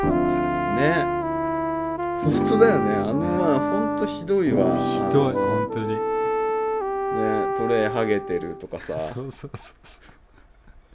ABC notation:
X:1
M:4/4
L:1/16
Q:"Swing" 1/4=54
K:Clyd
V:1 name="Trumpet"
=F4 E2 F2 G2 D4- D z | G2 B2 A4 G6 z2 |]
V:2 name="Grand piano" clef=bass
[D,,D,=F,Ce]8 [G,,D,_A,B,=F]8 | [C,G,B,DE]16 |]